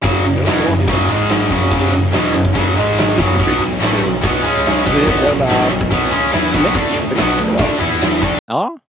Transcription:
<<
  \new Staff \with { instrumentName = "Distorted electric guitar" } { \clef bass \time 4/4 \key fis \minor \tempo 4 = 143 <fis, cis fis>8 <fis, cis>8 <e, b, e>8 <fis, cis>8 <fis, cis fis>8 <gis, dis gis>4 <fis, cis fis>8 | <fis, cis fis>8 <fis, cis>8 <e, b, e>8 <fis, cis>8 <fis, cis fis>8 <gis, dis gis>4 <fis, cis fis>8 | <b, fis b>8 <b, fis>8 <a, e a>8 <b, fis>8 <b, fis b>8 <cis gis cis'>4 <b, fis b>8 | <b, fis b>8 <b, fis>8 <a, e a>8 <b, fis>8 <b, fis b>8 <cis gis cis'>8 <e b e'>8 <b, fis b>8 |
<d a d'>8 <d a>8 <b, fis b>8 <d a>8 <d a d'>8 <e b e'>4 <d a d'>8 | }
  \new Staff \with { instrumentName = "Distorted electric guitar" } { \clef bass \time 4/4 \key fis \minor <fis, cis fis>8 <fis, cis>8 <e, b, e>8 <fis, cis>8 <fis, cis fis>8 <gis, dis gis>4 <fis, cis fis>8 | <fis, cis fis>8 <fis, cis>8 <e, b, e>8 <fis, cis>8 <fis, cis fis>8 <gis, dis gis>4 <fis, cis fis>8 | <b, fis b>8 <b, fis>8 <a, e a>8 <b, fis>8 <b, fis b>8 <cis gis cis'>4 <b, fis b>8 | <b, fis b>8 <b, fis>8 <a, e a>8 <b, fis>8 <b, fis b>8 <cis gis cis'>8 <e b e'>8 <b, fis b>8 |
<d a d'>8 <d a>8 <b, fis b>8 <d a>8 <d a d'>8 <e b e'>4 <d a d'>8 | }
  \new Staff \with { instrumentName = "Picked electric bass" } { \clef bass \time 4/4 \key fis \minor fis,,8 fis,,8 e,,8 fis,,8 fis,,8 gis,,4 fis,,8 | fis,,8 fis,,8 e,,8 fis,,8 fis,,8 gis,,4 fis,,8 | b,,8 b,,8 a,,8 b,,8 b,,8 cis,4 b,,8 | b,,8 b,,8 a,,8 b,,8 b,,8 cis,8 e,8 b,,8 |
d,8 d,8 b,,8 d,8 d,8 e,4 d,8 | }
  \new DrumStaff \with { instrumentName = "Drums" } \drummode { \time 4/4 <bd cymr>8 cymr8 <cymr sn>8 cymr16 sn16 <bd cymr>8 cymr8 <cymr sn>8 <bd cymr>8 | <bd cymr>8 cymr8 <cymr sn>8 cymr16 <bd sn>16 <bd cymr>8 cymr8 <cymr sn>8 <bd cymr>8 | <bd cymr>8 cymr8 <cymr sn>8 cymr16 sn16 <bd cymr>8 cymr8 <cymr sn>8 <bd cymr>8 | <bd cymr>8 cymr8 <cymr sn>8 cymr16 bd16 <bd cymr>8 cymr8 <cymr sn>8 <bd cymr>8 |
<bd cymr>8 cymr8 <cymr sn>8 cymr16 sn16 <bd cymr>8 cymr8 <cymr sn>8 <bd cymr>8 | }
>>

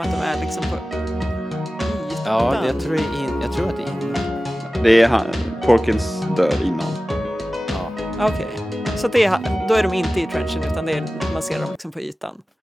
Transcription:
<<
  \new Staff \with { instrumentName = "Grand piano" } { \time 4/4 \key ees \minor \tempo 4 = 102 ges''4. ees''8 ees''4 des''4 | ces''4 bes'4 aes'4 f''4 | ees''4. ges''8 ees''4. r8 | des''8. ces''8. ees''8 ees''4 ees''4 |
ges''4. ees''8 ees''4 des''4 | }
  \new Staff \with { instrumentName = "Tine electric piano" } { \time 4/4 \key ees \minor <ees' ges' bes'>16 <ees' ges' bes'>8. r8 <ees' ges' bes'>4~ <ees' ges' bes'>16 r4 r16 | <des' f' aes'>16 <des' f' aes'>8. r8 <des' f' aes'>8. r8 <des' f' aes'>8. r8 | <ees' ges' bes'>16 <ees' ges' bes'>8. r8 <ees' ges' bes'>4~ <ees' ges' bes'>16 r4 r16 | <ees' aes' ces''>16 <ees' aes' ces''>8. r8 <ees' aes' ces''>8. r8 <ees' aes' ces''>8. r8 |
<ees' ges' bes'>16 <ees' ges' bes'>8. r8 <ees' ges' bes'>4~ <ees' ges' bes'>16 r4 r16 | }
  \new Staff \with { instrumentName = "Synth arpeggio sound" } { \time 4/4 \key ees \minor ges8 ees'8 bes8 ges'8 ees'8 ges''8 ges'8 bes''8 | f8 des'8 aes8 f'8 des'8 f''8 f'8 aes''8 | ges8 ees'8 bes8 ges'8 ees'8 ges''8 ges'8 bes''8 | aes8 ees'8 ces'8 aes'8 ees'8 aes''8 aes'8 ces'''8 |
ges8 ees'8 bes8 ges'8 ees'8 ges''8 ges'8 bes''8 | }
  \new Staff \with { instrumentName = "Analog synth pad" } { \time 4/4 \key ees \minor << { ees'1 | des'1 | ees'1~ | ees'1 |
ees'1 | } \\ { <ges bes>1 | <f aes>1 | <ges bes>1 | <aes ces'>1 |
<ges bes>1 | } >> }
  \new Staff \with { instrumentName = "Analog synth bass" } { \clef bass \time 4/4 \key ees \minor ees,16 r16 ees,16 r16 ees,16 r16 ees,16 ees,16 ees,16 r16 ees16 r16 ees,16 r16 ees16 r16 | des,16 r16 des,16 r16 des,16 r16 des,16 des,16 des,16 r16 des16 r16 des,16 r16 des16 r16 | ees,16 r16 ees,16 r16 ees,16 r16 ees,16 ees,16 ees,16 r16 ees16 r16 ees,16 r16 ees16 r16 | aes,,16 r16 aes,,16 r16 aes,,16 r16 aes,,16 aes,,16 aes,,16 r16 aes,16 r16 aes,,16 r16 aes,16 r16 |
ees,16 r16 ees,16 r16 ees,16 r16 ees,16 ees,16 ees,16 r16 ees16 r16 ees,16 r16 ees16 r16 | }
  \new DrumStaff \with { instrumentName = "Drums" } \drummode { \time 4/4 <cymc hh bd>8 hh16 hh16 <hc hh bd sn>8 hh16 hh16 <hh bd>8 hh16 hh16 <hc hh bd sn>8 hho16 hh16 | <hh bd>8 hh16 hh16 <hc hh bd sn>8 hh16 hh16 <hh bd>8 hh16 hh16 <hc hh bd sn>8 hho16 hh16 | <hh bd>8 hh16 hh16 <hc hh bd sn>8 hh16 hh16 <hh bd>8 hh16 hh16 <hc hh bd sn>8 hho16 hh16 | <hh bd>8 hh16 hh16 <hc hh bd sn>8 hh16 hh16 <hh bd>8 hh16 hh16 <hc hh bd sn>8 hho16 hh16 |
<hh bd>8 hh16 hh16 <hc hh bd sn>8 hh16 hh16 <hh bd>8 hh16 hh16 <hc hh bd sn>8 hho16 hh16 | }
>>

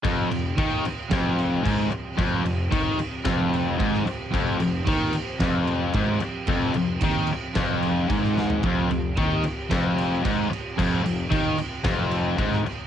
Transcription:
<<
  \new Staff \with { instrumentName = "Analog synth pad" } { \time 4/4 \key f \minor \tempo 4 = 112 <f c' g'>1~ | <f c' g'>1~ | <f c' g'>1~ | <f c' g'>1~ |
<f c' g'>1~ | <f c' g'>1 | }
  \new Staff \with { instrumentName = "Distorted electric guitar" } { \clef bass \time 4/4 \key f \minor f,8 f,8 ees8 r8 f,4 aes,8 r8 | f,8 f,8 ees8 r8 f,4 aes,8 r8 | f,8 f,8 ees8 r8 f,4 aes,8 r8 | f,8 f,8 ees8 r8 f,4 aes,4 |
f,8 f,8 ees8 r8 f,4 aes,8 r8 | f,8 f,8 ees8 r8 f,4 aes,8 r8 | }
  \new Staff \with { instrumentName = "Distorted electric guitar" } { \clef bass \time 4/4 \key f \minor f,8 f,8 ees8 r8 f,4 aes,8 r8 | f,8 f,8 ees8 r8 f,4 aes,8 r8 | f,8 f,8 ees8 r8 f,4 aes,8 r8 | f,8 f,8 ees8 r8 f,4 aes,4 |
f,8 f,8 ees8 r8 f,4 aes,8 r8 | f,8 f,8 ees8 r8 f,4 aes,8 r8 | }
  \new Staff \with { instrumentName = "Overdriven electric guitar" } { \clef bass \time 4/4 \key f \minor f,8 f,8 ees8 r8 f,4 aes,8 r8 | f,8 f,8 ees8 r8 f,4 aes,8 r8 | f,8 f,8 ees8 r8 f,4 aes,8 r8 | f,8 f,8 ees8 r8 f,4 aes,4 |
f,8 f,8 ees8 r8 f,4 aes,8 r8 | f,8 f,8 ees8 r8 f,4 aes,8 r8 | }
  \new Staff \with { instrumentName = "Picked electric bass" } { \clef bass \time 4/4 \key f \minor f,,8 f,,8 ees,8 r8 f,,4 aes,,8 r8 | f,,8 f,,8 ees,8 r8 f,,4 aes,,8 r8 | f,,8 f,,8 ees,8 r8 f,,4 aes,,8 r8 | f,,8 f,,8 ees,8 r8 f,,4 aes,,4 |
f,,8 f,,8 ees,8 r8 f,,4 aes,,8 r8 | f,,8 f,,8 ees,8 r8 f,,4 aes,,8 r8 | }
  \new DrumStaff \with { instrumentName = "Drums" } \drummode { \time 4/4 <cymc bd>8 cymc8 <cymc bd>8 cymc8 <cymc bd sn>8 cymc8 <cymc bd>16 sn16 cymc8 | <cymc bd>8 cymc8 <cymc bd>8 cymc8 <cymc bd sn>8 cymc8 <cymc bd>16 sn16 cymc8 | <cymc bd>8 cymc8 <cymc bd>8 cymc8 <cymc bd sn>8 cymc8 <cymc bd>8 cymc8 | <cymc bd>8 cymc8 <cymc bd>8 cymc8 <cymc bd sn>8 cymc8 <cymc bd>16 sn16 sn16 tomfh16 |
<cymc bd>8 cymc8 <cymc bd>8 cymc8 <cymc bd sn>8 cymc8 <cymc bd>8 cymc8 | <cymc bd>8 cymc8 <cymc bd>8 cymc8 <cymc bd sn>8 cymc8 <cymc bd>16 sn16 cymc8 | }
>>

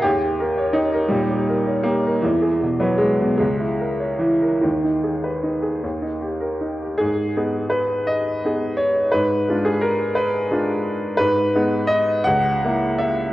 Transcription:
\new Staff \with { instrumentName = "Upright piano" } { \time 6/8 \key gis \minor \tempo 4. = 55 << { g'4 dis'8 g4 ais8 | e8. fis16 gis8 gis4 e8 | dis2~ dis8 r8 | gis'4 b'8 dis''4 cis''8 |
b'8. gis'16 ais'8 b'4. | b'4 dis''8 fis''4 e''8 | } \\ { dis,16 g'16 ais'16 cis''16 g'16 ais'16 ais,16 g'16 ais'16 cis''16 g'16 ais'16 | e,16 gis'16 b,16 b'16 gis'16 b,16 cis,16 e'16 ais'16 cis''16 e'16 ais'16 | dis,16 dis'16 gis'16 b'16 dis'16 gis'16 dis,16 dis'16 g'16 ais'16 dis'16 g'16 | gis,8 <b dis' gis'>4. <b dis' gis'>4 |
gis,8 <gis d' eis'>4. <gis d' eis'>4 | gis,8 <gis b dis'>4 cis,8 <ais e'>4 | } >> }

